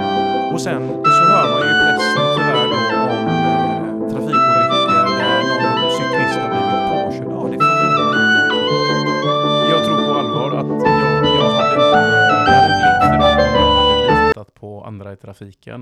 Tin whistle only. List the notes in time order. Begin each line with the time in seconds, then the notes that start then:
0.00 G5
1.04 E6
1.43 D6
1.61 F#6
1.99 C6
2.17 D6
2.37 A5
2.53 B5
2.65 B5
2.72 C6
2.90 A5
3.08 G5
3.26 G5
4.33 E6
4.69 D6
4.87 E6
5.05 C6
5.20 A5 B5
5.41 C6
5.59 A5
5.77 B5
5.94 C6
6.13 A5
6.31 G5
6.50 G5
7.60 E6
7.97 D6
8.13 F#6
8.50 B5
8.67 C6
9.05 C6
9.22 D6
10.84 A5
11.23 B5
11.41 D6
11.61 E6
11.77 D6
11.94 F#6
12.29 E6
12.46 G6
12.83 F#6
13.00 E6
13.19 D6
13.37 C6
13.55 B5
14.08 A5